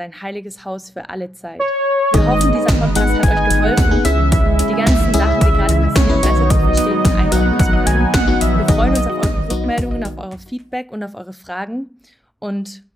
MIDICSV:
0, 0, Header, 1, 7, 480
1, 0, Start_track
1, 0, Tempo, 545455
1, 1883, Time_signature, 4, 2, 24, 8
1, 10872, End_track
2, 0, Start_track
2, 0, Title_t, "Analog synth lead"
2, 0, Program_c, 0, 81
2, 1402, Note_on_c, 0, 73, 100
2, 1883, Note_on_c, 0, 75, 122
2, 1896, Note_off_c, 0, 73, 0
2, 2363, Note_off_c, 0, 75, 0
2, 2604, Note_on_c, 0, 78, 105
2, 2843, Note_on_c, 0, 80, 116
2, 2856, Note_off_c, 0, 78, 0
2, 3202, Note_on_c, 0, 78, 110
2, 3215, Note_off_c, 0, 80, 0
2, 3556, Note_off_c, 0, 78, 0
2, 3562, Note_on_c, 0, 76, 102
2, 3785, Note_off_c, 0, 76, 0
2, 3801, Note_on_c, 0, 76, 117
2, 5241, Note_on_c, 0, 73, 100
2, 5254, Note_off_c, 0, 76, 0
2, 5721, Note_on_c, 0, 75, 109
2, 5734, Note_off_c, 0, 73, 0
2, 6440, Note_on_c, 0, 78, 96
2, 6453, Note_off_c, 0, 75, 0
2, 6673, Note_off_c, 0, 78, 0
2, 6678, Note_on_c, 0, 78, 104
2, 6919, Note_on_c, 0, 80, 101
2, 6932, Note_off_c, 0, 78, 0
2, 7155, Note_off_c, 0, 80, 0
2, 7160, Note_on_c, 0, 78, 103
2, 7400, Note_on_c, 0, 76, 91
2, 7413, Note_off_c, 0, 78, 0
2, 7635, Note_off_c, 0, 76, 0
2, 7640, Note_on_c, 0, 75, 105
2, 9046, Note_off_c, 0, 75, 0
2, 10872, End_track
3, 0, Start_track
3, 0, Title_t, "FM electric piano"
3, 0, Program_c, 1, 5
3, 1882, Note_on_c, 1, 59, 70
3, 1882, Note_on_c, 1, 63, 63
3, 1882, Note_on_c, 1, 68, 79
3, 2420, Note_off_c, 1, 59, 0
3, 2420, Note_off_c, 1, 63, 0
3, 2420, Note_off_c, 1, 68, 0
3, 2604, Note_on_c, 1, 59, 74
3, 2604, Note_on_c, 1, 63, 67
3, 2604, Note_on_c, 1, 68, 83
3, 3231, Note_off_c, 1, 59, 0
3, 3231, Note_off_c, 1, 63, 0
3, 3231, Note_off_c, 1, 68, 0
3, 3443, Note_on_c, 1, 63, 65
3, 3443, Note_on_c, 1, 68, 79
3, 3444, Note_on_c, 1, 59, 72
3, 3552, Note_off_c, 1, 68, 0
3, 3563, Note_off_c, 1, 59, 0
3, 3563, Note_off_c, 1, 63, 0
3, 3563, Note_on_c, 1, 61, 76
3, 3563, Note_on_c, 1, 64, 73
3, 3563, Note_on_c, 1, 68, 82
3, 4331, Note_off_c, 1, 61, 0
3, 4331, Note_off_c, 1, 64, 0
3, 4331, Note_off_c, 1, 68, 0
3, 4522, Note_on_c, 1, 61, 87
3, 4522, Note_on_c, 1, 64, 81
3, 4522, Note_on_c, 1, 68, 98
3, 5150, Note_off_c, 1, 61, 0
3, 5150, Note_off_c, 1, 64, 0
3, 5150, Note_off_c, 1, 68, 0
3, 5363, Note_on_c, 1, 61, 75
3, 5363, Note_on_c, 1, 64, 69
3, 5363, Note_on_c, 1, 71, 83
3, 5482, Note_on_c, 1, 59, 77
3, 5483, Note_off_c, 1, 61, 0
3, 5483, Note_off_c, 1, 64, 0
3, 5483, Note_off_c, 1, 71, 0
3, 5483, Note_on_c, 1, 63, 72
3, 5483, Note_on_c, 1, 66, 87
3, 6250, Note_off_c, 1, 59, 0
3, 6251, Note_off_c, 1, 63, 0
3, 6251, Note_off_c, 1, 66, 0
3, 6441, Note_on_c, 1, 59, 75
3, 6441, Note_on_c, 1, 63, 69
3, 6441, Note_on_c, 1, 66, 81
3, 7069, Note_off_c, 1, 59, 0
3, 7069, Note_off_c, 1, 63, 0
3, 7069, Note_off_c, 1, 66, 0
3, 7282, Note_on_c, 1, 59, 75
3, 7282, Note_on_c, 1, 66, 82
3, 7283, Note_on_c, 1, 63, 69
3, 7551, Note_off_c, 1, 59, 0
3, 7551, Note_off_c, 1, 66, 0
3, 7552, Note_off_c, 1, 63, 0
3, 7642, Note_on_c, 1, 63, 68
3, 7643, Note_on_c, 1, 59, 74
3, 7643, Note_on_c, 1, 68, 79
3, 8180, Note_off_c, 1, 59, 0
3, 8180, Note_off_c, 1, 63, 0
3, 8180, Note_off_c, 1, 68, 0
3, 8364, Note_on_c, 1, 59, 91
3, 8364, Note_on_c, 1, 63, 82
3, 8364, Note_on_c, 1, 66, 95
3, 8991, Note_off_c, 1, 59, 0
3, 8991, Note_off_c, 1, 63, 0
3, 8991, Note_off_c, 1, 66, 0
3, 9204, Note_on_c, 1, 59, 90
3, 9204, Note_on_c, 1, 63, 84
3, 9204, Note_on_c, 1, 66, 102
3, 9472, Note_off_c, 1, 59, 0
3, 9472, Note_off_c, 1, 63, 0
3, 9472, Note_off_c, 1, 66, 0
3, 10872, End_track
4, 0, Start_track
4, 0, Title_t, "Analog synth pad"
4, 0, Program_c, 2, 89
4, 1883, Note_on_c, 2, 56, 81
4, 1883, Note_on_c, 2, 63, 77
4, 1883, Note_on_c, 2, 71, 89
4, 3546, Note_off_c, 2, 63, 0
4, 3546, Note_off_c, 2, 71, 0
4, 3560, Note_on_c, 2, 49, 78
4, 3560, Note_on_c, 2, 64, 85
4, 5448, Note_off_c, 2, 56, 0
4, 5462, Note_off_c, 2, 49, 0
4, 5462, Note_off_c, 2, 64, 0
4, 5481, Note_on_c, 2, 54, 83
4, 5481, Note_on_c, 2, 63, 89
4, 5482, Note_on_c, 2, 59, 76
4, 9527, Note_off_c, 2, 54, 0
4, 9527, Note_off_c, 2, 59, 0
4, 9527, Note_off_c, 2, 63, 0
4, 10872, End_track
5, 0, Start_track
5, 0, Title_t, "Synth pluck"
5, 0, Program_c, 3, 84
5, 1883, Note_on_c, 3, 51, 95
5, 1986, Note_off_c, 3, 51, 0
5, 2003, Note_on_c, 3, 56, 73
5, 2106, Note_off_c, 3, 56, 0
5, 2124, Note_on_c, 3, 59, 85
5, 2226, Note_off_c, 3, 59, 0
5, 2242, Note_on_c, 3, 68, 80
5, 2345, Note_off_c, 3, 68, 0
5, 2363, Note_on_c, 3, 75, 89
5, 2465, Note_off_c, 3, 75, 0
5, 2482, Note_on_c, 3, 51, 73
5, 2585, Note_off_c, 3, 51, 0
5, 2602, Note_on_c, 3, 56, 76
5, 2705, Note_off_c, 3, 56, 0
5, 2722, Note_on_c, 3, 59, 74
5, 2825, Note_off_c, 3, 59, 0
5, 2962, Note_on_c, 3, 75, 81
5, 3065, Note_off_c, 3, 75, 0
5, 3082, Note_on_c, 3, 51, 80
5, 3185, Note_off_c, 3, 51, 0
5, 3203, Note_on_c, 3, 56, 77
5, 3305, Note_off_c, 3, 56, 0
5, 3322, Note_on_c, 3, 59, 88
5, 3425, Note_off_c, 3, 59, 0
5, 3442, Note_on_c, 3, 68, 79
5, 3545, Note_off_c, 3, 68, 0
5, 3563, Note_on_c, 3, 76, 87
5, 3666, Note_off_c, 3, 76, 0
5, 3683, Note_on_c, 3, 52, 73
5, 3786, Note_off_c, 3, 52, 0
5, 3804, Note_on_c, 3, 52, 97
5, 3906, Note_off_c, 3, 52, 0
5, 3923, Note_on_c, 3, 56, 75
5, 4026, Note_off_c, 3, 56, 0
5, 4043, Note_on_c, 3, 61, 83
5, 4146, Note_off_c, 3, 61, 0
5, 4163, Note_on_c, 3, 68, 78
5, 4266, Note_off_c, 3, 68, 0
5, 4283, Note_on_c, 3, 76, 93
5, 4386, Note_off_c, 3, 76, 0
5, 4403, Note_on_c, 3, 52, 74
5, 4506, Note_off_c, 3, 52, 0
5, 4523, Note_on_c, 3, 56, 80
5, 4626, Note_off_c, 3, 56, 0
5, 4642, Note_on_c, 3, 61, 78
5, 4745, Note_off_c, 3, 61, 0
5, 4882, Note_on_c, 3, 76, 83
5, 4985, Note_off_c, 3, 76, 0
5, 5003, Note_on_c, 3, 52, 79
5, 5105, Note_off_c, 3, 52, 0
5, 5123, Note_on_c, 3, 56, 77
5, 5225, Note_off_c, 3, 56, 0
5, 5243, Note_on_c, 3, 61, 92
5, 5346, Note_off_c, 3, 61, 0
5, 5362, Note_on_c, 3, 68, 81
5, 5465, Note_off_c, 3, 68, 0
5, 5482, Note_on_c, 3, 75, 91
5, 5585, Note_off_c, 3, 75, 0
5, 5602, Note_on_c, 3, 51, 72
5, 5705, Note_off_c, 3, 51, 0
5, 5722, Note_on_c, 3, 51, 94
5, 5825, Note_off_c, 3, 51, 0
5, 5842, Note_on_c, 3, 54, 75
5, 5945, Note_off_c, 3, 54, 0
5, 5961, Note_on_c, 3, 59, 84
5, 6065, Note_off_c, 3, 59, 0
5, 6081, Note_on_c, 3, 66, 80
5, 6185, Note_off_c, 3, 66, 0
5, 6201, Note_on_c, 3, 75, 91
5, 6304, Note_off_c, 3, 75, 0
5, 6323, Note_on_c, 3, 51, 71
5, 6425, Note_off_c, 3, 51, 0
5, 6442, Note_on_c, 3, 54, 79
5, 6545, Note_off_c, 3, 54, 0
5, 6562, Note_on_c, 3, 59, 75
5, 6665, Note_off_c, 3, 59, 0
5, 6802, Note_on_c, 3, 75, 81
5, 6905, Note_off_c, 3, 75, 0
5, 6922, Note_on_c, 3, 51, 83
5, 7025, Note_off_c, 3, 51, 0
5, 7042, Note_on_c, 3, 54, 75
5, 7145, Note_off_c, 3, 54, 0
5, 7162, Note_on_c, 3, 59, 86
5, 7265, Note_off_c, 3, 59, 0
5, 7282, Note_on_c, 3, 66, 78
5, 7385, Note_off_c, 3, 66, 0
5, 7402, Note_on_c, 3, 75, 91
5, 7505, Note_off_c, 3, 75, 0
5, 7521, Note_on_c, 3, 51, 73
5, 7624, Note_off_c, 3, 51, 0
5, 7642, Note_on_c, 3, 51, 95
5, 7745, Note_off_c, 3, 51, 0
5, 7761, Note_on_c, 3, 54, 78
5, 7865, Note_off_c, 3, 54, 0
5, 7881, Note_on_c, 3, 59, 83
5, 7985, Note_off_c, 3, 59, 0
5, 8002, Note_on_c, 3, 66, 82
5, 8105, Note_off_c, 3, 66, 0
5, 8121, Note_on_c, 3, 75, 89
5, 8224, Note_off_c, 3, 75, 0
5, 8242, Note_on_c, 3, 51, 74
5, 8345, Note_off_c, 3, 51, 0
5, 8361, Note_on_c, 3, 54, 77
5, 8464, Note_off_c, 3, 54, 0
5, 8481, Note_on_c, 3, 59, 80
5, 8584, Note_off_c, 3, 59, 0
5, 8721, Note_on_c, 3, 75, 81
5, 8825, Note_off_c, 3, 75, 0
5, 8841, Note_on_c, 3, 51, 82
5, 8944, Note_off_c, 3, 51, 0
5, 8961, Note_on_c, 3, 54, 73
5, 9065, Note_off_c, 3, 54, 0
5, 9082, Note_on_c, 3, 59, 90
5, 9185, Note_off_c, 3, 59, 0
5, 9201, Note_on_c, 3, 66, 81
5, 9304, Note_off_c, 3, 66, 0
5, 9321, Note_on_c, 3, 75, 91
5, 9425, Note_off_c, 3, 75, 0
5, 9442, Note_on_c, 3, 51, 73
5, 9545, Note_off_c, 3, 51, 0
5, 10872, End_track
6, 0, Start_track
6, 0, Title_t, "Analog synth bass"
6, 0, Program_c, 4, 38
6, 1883, Note_on_c, 4, 32, 110
6, 2219, Note_off_c, 4, 32, 0
6, 2362, Note_on_c, 4, 32, 109
6, 2530, Note_off_c, 4, 32, 0
6, 2602, Note_on_c, 4, 32, 99
6, 2770, Note_off_c, 4, 32, 0
6, 2843, Note_on_c, 4, 32, 105
6, 3011, Note_off_c, 4, 32, 0
6, 3083, Note_on_c, 4, 32, 95
6, 3251, Note_off_c, 4, 32, 0
6, 3321, Note_on_c, 4, 39, 91
6, 3490, Note_off_c, 4, 39, 0
6, 3564, Note_on_c, 4, 37, 106
6, 4067, Note_off_c, 4, 37, 0
6, 4281, Note_on_c, 4, 37, 109
6, 4450, Note_off_c, 4, 37, 0
6, 4523, Note_on_c, 4, 37, 104
6, 4691, Note_off_c, 4, 37, 0
6, 4763, Note_on_c, 4, 37, 105
6, 4931, Note_off_c, 4, 37, 0
6, 5001, Note_on_c, 4, 37, 101
6, 5170, Note_off_c, 4, 37, 0
6, 5241, Note_on_c, 4, 37, 95
6, 5410, Note_off_c, 4, 37, 0
6, 5482, Note_on_c, 4, 35, 101
6, 5986, Note_off_c, 4, 35, 0
6, 6201, Note_on_c, 4, 35, 106
6, 6370, Note_off_c, 4, 35, 0
6, 6442, Note_on_c, 4, 35, 102
6, 6610, Note_off_c, 4, 35, 0
6, 6683, Note_on_c, 4, 35, 99
6, 6851, Note_off_c, 4, 35, 0
6, 6922, Note_on_c, 4, 35, 103
6, 7091, Note_off_c, 4, 35, 0
6, 7161, Note_on_c, 4, 35, 99
6, 7330, Note_off_c, 4, 35, 0
6, 7403, Note_on_c, 4, 34, 90
6, 7571, Note_off_c, 4, 34, 0
6, 7642, Note_on_c, 4, 35, 106
6, 7978, Note_off_c, 4, 35, 0
6, 8122, Note_on_c, 4, 35, 111
6, 8290, Note_off_c, 4, 35, 0
6, 8364, Note_on_c, 4, 35, 98
6, 8531, Note_off_c, 4, 35, 0
6, 8603, Note_on_c, 4, 35, 102
6, 8771, Note_off_c, 4, 35, 0
6, 8843, Note_on_c, 4, 35, 100
6, 9011, Note_off_c, 4, 35, 0
6, 9082, Note_on_c, 4, 42, 93
6, 9250, Note_off_c, 4, 42, 0
6, 9324, Note_on_c, 4, 34, 89
6, 9492, Note_off_c, 4, 34, 0
6, 10872, End_track
7, 0, Start_track
7, 0, Title_t, "Drums"
7, 1882, Note_on_c, 9, 36, 118
7, 1882, Note_on_c, 9, 42, 69
7, 1970, Note_off_c, 9, 36, 0
7, 1970, Note_off_c, 9, 42, 0
7, 2120, Note_on_c, 9, 42, 74
7, 2208, Note_off_c, 9, 42, 0
7, 2361, Note_on_c, 9, 36, 124
7, 2364, Note_on_c, 9, 38, 102
7, 2364, Note_on_c, 9, 42, 82
7, 2449, Note_off_c, 9, 36, 0
7, 2452, Note_off_c, 9, 38, 0
7, 2452, Note_off_c, 9, 42, 0
7, 2600, Note_on_c, 9, 42, 72
7, 2688, Note_off_c, 9, 42, 0
7, 2843, Note_on_c, 9, 36, 116
7, 2844, Note_on_c, 9, 42, 65
7, 2931, Note_off_c, 9, 36, 0
7, 2932, Note_off_c, 9, 42, 0
7, 3084, Note_on_c, 9, 42, 64
7, 3172, Note_off_c, 9, 42, 0
7, 3321, Note_on_c, 9, 36, 107
7, 3322, Note_on_c, 9, 38, 114
7, 3323, Note_on_c, 9, 42, 73
7, 3409, Note_off_c, 9, 36, 0
7, 3410, Note_off_c, 9, 38, 0
7, 3411, Note_off_c, 9, 42, 0
7, 3563, Note_on_c, 9, 42, 69
7, 3651, Note_off_c, 9, 42, 0
7, 3802, Note_on_c, 9, 36, 117
7, 3802, Note_on_c, 9, 42, 69
7, 3890, Note_off_c, 9, 36, 0
7, 3890, Note_off_c, 9, 42, 0
7, 4041, Note_on_c, 9, 42, 73
7, 4129, Note_off_c, 9, 42, 0
7, 4282, Note_on_c, 9, 36, 118
7, 4285, Note_on_c, 9, 38, 104
7, 4285, Note_on_c, 9, 42, 83
7, 4370, Note_off_c, 9, 36, 0
7, 4373, Note_off_c, 9, 38, 0
7, 4373, Note_off_c, 9, 42, 0
7, 4520, Note_on_c, 9, 42, 71
7, 4608, Note_off_c, 9, 42, 0
7, 4763, Note_on_c, 9, 36, 118
7, 4764, Note_on_c, 9, 42, 68
7, 4851, Note_off_c, 9, 36, 0
7, 4852, Note_off_c, 9, 42, 0
7, 5005, Note_on_c, 9, 42, 65
7, 5093, Note_off_c, 9, 42, 0
7, 5241, Note_on_c, 9, 36, 110
7, 5242, Note_on_c, 9, 38, 113
7, 5243, Note_on_c, 9, 42, 77
7, 5329, Note_off_c, 9, 36, 0
7, 5330, Note_off_c, 9, 38, 0
7, 5331, Note_off_c, 9, 42, 0
7, 5482, Note_on_c, 9, 42, 71
7, 5570, Note_off_c, 9, 42, 0
7, 5723, Note_on_c, 9, 36, 117
7, 5723, Note_on_c, 9, 42, 71
7, 5811, Note_off_c, 9, 36, 0
7, 5811, Note_off_c, 9, 42, 0
7, 5961, Note_on_c, 9, 42, 78
7, 6049, Note_off_c, 9, 42, 0
7, 6202, Note_on_c, 9, 36, 124
7, 6205, Note_on_c, 9, 38, 104
7, 6205, Note_on_c, 9, 42, 83
7, 6290, Note_off_c, 9, 36, 0
7, 6293, Note_off_c, 9, 38, 0
7, 6293, Note_off_c, 9, 42, 0
7, 6441, Note_on_c, 9, 42, 75
7, 6529, Note_off_c, 9, 42, 0
7, 6683, Note_on_c, 9, 36, 120
7, 6684, Note_on_c, 9, 42, 64
7, 6771, Note_off_c, 9, 36, 0
7, 6772, Note_off_c, 9, 42, 0
7, 6923, Note_on_c, 9, 42, 66
7, 7011, Note_off_c, 9, 42, 0
7, 7161, Note_on_c, 9, 36, 108
7, 7161, Note_on_c, 9, 38, 117
7, 7162, Note_on_c, 9, 42, 75
7, 7249, Note_off_c, 9, 36, 0
7, 7249, Note_off_c, 9, 38, 0
7, 7250, Note_off_c, 9, 42, 0
7, 7402, Note_on_c, 9, 42, 72
7, 7490, Note_off_c, 9, 42, 0
7, 7642, Note_on_c, 9, 36, 118
7, 7642, Note_on_c, 9, 42, 70
7, 7730, Note_off_c, 9, 36, 0
7, 7730, Note_off_c, 9, 42, 0
7, 7880, Note_on_c, 9, 42, 77
7, 7968, Note_off_c, 9, 42, 0
7, 8122, Note_on_c, 9, 36, 123
7, 8125, Note_on_c, 9, 38, 103
7, 8125, Note_on_c, 9, 42, 82
7, 8210, Note_off_c, 9, 36, 0
7, 8213, Note_off_c, 9, 38, 0
7, 8213, Note_off_c, 9, 42, 0
7, 8362, Note_on_c, 9, 42, 75
7, 8450, Note_off_c, 9, 42, 0
7, 8603, Note_on_c, 9, 36, 122
7, 8605, Note_on_c, 9, 42, 67
7, 8691, Note_off_c, 9, 36, 0
7, 8693, Note_off_c, 9, 42, 0
7, 8845, Note_on_c, 9, 42, 65
7, 8933, Note_off_c, 9, 42, 0
7, 9082, Note_on_c, 9, 36, 108
7, 9083, Note_on_c, 9, 39, 57
7, 9084, Note_on_c, 9, 42, 77
7, 9170, Note_off_c, 9, 36, 0
7, 9171, Note_off_c, 9, 39, 0
7, 9172, Note_off_c, 9, 42, 0
7, 9323, Note_on_c, 9, 39, 92
7, 9323, Note_on_c, 9, 46, 71
7, 9411, Note_off_c, 9, 39, 0
7, 9411, Note_off_c, 9, 46, 0
7, 9443, Note_on_c, 9, 39, 94
7, 9531, Note_off_c, 9, 39, 0
7, 10872, End_track
0, 0, End_of_file